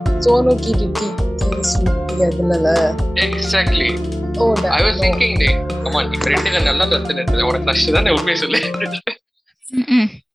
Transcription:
Already playing: D3 F3 A3 F4 A4 D5
0.06 D2 D3 F4 E5, kick, closed hi-hat
0.28 F3, closed hi-hat
0.39 E4
0.51 closed hi-hat
0.58 F4, closed hi-hat
0.66 closed hi-hat
0.73 D2, kick, closed hi-hat
0.85 G4
0.96 A4 D5, clap, closed hi-hat
1.18 D2 A#4, kick, closed hi-hat
1.41 D2 F3 C5 D5, kick, closed hi-hat
1.52 cross-stick
1.64 F5, closed hi-hat, open hi-hat
1.69 closed hi-hat
1.75 D2, kick, closed hi-hat
1.81 closed hi-hat
1.86 D2 D3 A4 C5 F5, kick, closed hi-hat
2.09 F3, cross-stick, closed hi-hat
2.20 A#4
2.32 closed hi-hat
2.43 A4
2.54 closed hi-hat
2.64 G4
2.76 A4 D5, clap, closed hi-hat
2.99 D2, kick, closed hi-hat
3.21 F3 G4 D5, closed hi-hat
3.33 cross-stick
3.44 F5, closed hi-hat
3.67 D2 D3 F4 E5, kick, closed hi-hat
3.89 F3, cross-stick, closed hi-hat
3.97 E4, closed hi-hat
4.04 closed hi-hat
4.12 closed hi-hat
4.23 F4
4.34 closed hi-hat
4.46 G4
4.56 A4 D5, clap, closed hi-hat
4.79 D2, kick, closed hi-hat
5.02 D2 F3 A4, kick, closed hi-hat
5.13 cross-stick
5.25 closed hi-hat
5.36 D2, kick, closed hi-hat
5.47 D2 D3 A3 F4 A4 C5 F5, kick, closed hi-hat
5.70 F3, cross-stick, closed hi-hat
5.81 A#4
5.92 closed hi-hat
6.04 A4
6.15 closed hi-hat
6.26 G4
6.37 A4 D5, clap, closed hi-hat
6.59 D2, kick, closed hi-hat
6.82 F3 G4 D5, closed hi-hat
6.94 cross-stick
7.05 F5, closed hi-hat
7.27 D2 D3 F4 G4 E5, kick, closed hi-hat
7.50 F3, closed hi-hat
7.61 E4
7.73 closed hi-hat
7.80 closed hi-hat
7.84 F4, closed hi-hat
7.95 D2, kick, closed hi-hat
8.07 G4
8.17 A4 D5, clap, closed hi-hat
8.40 A#4, closed hi-hat
8.63 F3 C5 D5, closed hi-hat
8.74 cross-stick
8.86 F5, closed hi-hat, open hi-hat
8.91 closed hi-hat
8.97 closed hi-hat

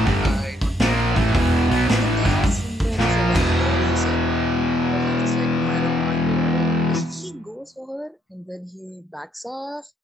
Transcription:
0.06 G1 G2 D3 G3, kick, open hi-hat
0.25 kick, open hi-hat
0.61 kick, open hi-hat
0.80 A#1 A#2 F3 A#3, snare, open hi-hat
1.15 A1 A2 E3 A3, kick, open hi-hat
1.33 E1 E2 B2 E3, kick, open hi-hat
1.69 B1 B2 F#3 B3, open hi-hat
1.88 A1 A2 E3 A3, snare, open hi-hat
2.24 G1 G2 D3 G3, kick, open hi-hat
2.44 kick, open hi-hat
2.80 kick, open hi-hat
2.91 snare
2.98 A#1 A#2 F3 A#3, snare
3.33 E1 E2 B2, kick, crash
3.38 E3

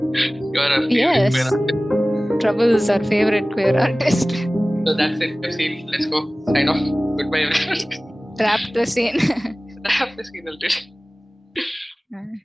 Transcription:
Already playing: C3 G3 A#3 C5
0.02 D#4
0.41 G4
0.77 D#4
1.15 C3
1.51 D#3 G#4
1.90 G#3 C5
2.30 D#4 A#4
2.73 G#3 G#4
3.19 D#4 G4
3.64 C3 C5
4.10 F3
4.54 G#3
5.00 D#4
5.47 F4
5.99 D#4
6.47 C2 G2 G3 A#3 C4 D#4 D#5

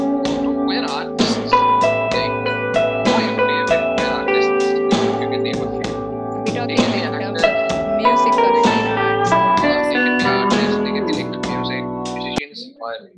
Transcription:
Already playing: E2 A3 B3 C#4 G4
0.25 E2, kick, snare, closed hi-hat
0.88 closed hi-hat
1.18 A1, snare, closed hi-hat
1.53 B4
1.81 A1 E5, closed hi-hat
2.11 A1 A3 B3 C#4 G4 B4, kick, closed hi-hat
2.46 B4
2.74 A1 E5, closed hi-hat
3.05 A2 B4, snare, closed hi-hat
3.39 B4
3.67 E2 E5, closed hi-hat
3.98 E2 B4, kick, snare, closed hi-hat
4.28 G4
4.60 closed hi-hat
4.91 A1, snare, closed hi-hat
5.53 A1, kick, closed hi-hat
5.84 A1 A3 B3 C#4 G4, kick, closed hi-hat
6.46 A1, closed hi-hat
6.77 A2, snare, closed hi-hat
7.39 E2, closed hi-hat
7.44 E5
7.69 E2, kick, closed hi-hat
8.05 B4
8.32 closed hi-hat
8.38 A#4
8.63 A1 A4, snare, closed hi-hat
8.97 G4
9.26 B1, closed hi-hat
9.32 E4
9.56 E1 B3 D4 E4 F#4, kick, closed hi-hat
9.64 D4
9.95 B3
10.19 E1, closed hi-hat
10.25 G3
10.50 E2 G#3, snare, closed hi-hat
11.13 B1, closed hi-hat
11.43 B1, kick, closed hi-hat
12.05 closed hi-hat

